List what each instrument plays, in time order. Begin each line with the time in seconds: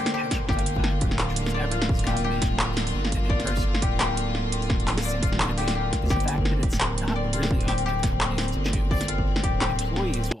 Already playing: string section D3 A#3 C5, koto F4 G4 D5
0.06 snare, open hi-hat
0.14 koto G4
0.31 kick, snare, closed hi-hat
0.49 sub bass G1, string section F4, koto G4, kick, snare
0.59 closed hi-hat
0.66 closed hi-hat
0.76 kick
0.84 snare
1.01 sub bass D1, kick, closed hi-hat
1.11 snare
1.19 clap, open hi-hat
1.36 closed hi-hat
1.46 snare
1.54 koto D5
1.72 koto F4, closed hi-hat
1.82 snare, open hi-hat
1.89 kick
1.99 closed hi-hat
2.07 koto G4, snare, open hi-hat
2.17 open hi-hat
2.24 koto G4
2.42 sub bass D1, kick, snare, closed hi-hat
2.59 clap
2.77 snare, open hi-hat
2.87 open hi-hat
2.94 sub bass G1
3.05 snare
3.12 kick, closed hi-hat
3.30 koto D5, kick
3.40 snare, closed hi-hat
3.47 koto F4, closed hi-hat
3.57 kick
3.75 snare
3.82 sub bass D1, koto G4, kick, closed hi-hat
4.00 koto G4, clap, snare, open hi-hat
4.17 closed hi-hat
4.35 snare
4.52 closed hi-hat
4.62 open hi-hat
4.70 kick, snare
4.80 closed hi-hat
4.88 clap, open hi-hat
4.98 snare, open hi-hat
5.05 koto D5
5.23 sub bass D1, koto F4, kick, closed hi-hat
5.32 snare
5.40 clap
5.58 koto G4, open hi-hat
5.68 snare, open hi-hat
5.75 koto G4
5.93 kick, snare, closed hi-hat
6.03 sub bass D2
6.10 sub bass G1, string section C4, koto G4, kick, snare
6.20 closed hi-hat
6.28 closed hi-hat
6.38 kick
6.45 snare
6.63 sub bass D1, kick, closed hi-hat
6.73 snare
6.80 clap, open hi-hat
6.98 closed hi-hat
7.08 snare
7.16 koto D5
7.33 koto F4, closed hi-hat
7.43 snare, open hi-hat
7.51 kick
7.61 closed hi-hat
7.68 koto G4, snare, open hi-hat
7.78 open hi-hat
7.86 koto G4
8.03 sub bass D1, kick, snare, closed hi-hat
8.21 clap
8.38 snare, open hi-hat
8.48 open hi-hat
8.56 sub bass G1
8.66 snare
8.73 kick, closed hi-hat
8.91 koto D5, kick
9.01 snare, closed hi-hat
9.08 koto F4, closed hi-hat
9.18 kick
9.36 snare
9.44 sub bass D1, koto G4, kick, closed hi-hat
9.61 koto G4, clap, snare, open hi-hat
9.79 closed hi-hat
9.96 snare
10.14 closed hi-hat
10.24 open hi-hat